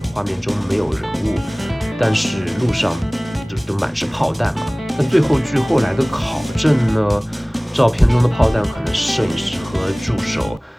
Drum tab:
HH |xxx-x-x-x-xxo-x-|x-x-x-x-o-x-x-x-|xxx-x-xxx-x-xxxx|x-x-x-x-o-x-x-x-|
SD |--o-ooo---o--oo-|--ooo-oo-oo-oo--|--o-oo---o--oooo|--ooo-oo-oo-oo--|
BD |o-------o--oo--o|o-------o--o--o-|o-------o-o-----|o-------o--o--o-|

HH |xxx-x-xxx-x-x-x-|x-x-x-x-o-x-x-x-|
SD |--o-oo---o--o---|--ooo-oo-oo-oo--|
BD |o-------o-o---o-|o-------o--o--o-|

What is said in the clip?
画面中没有人物，但是路上就都满是炮弹嘛。但最后据后来的考证呢，照片中的炮弹可能是摄影师和助手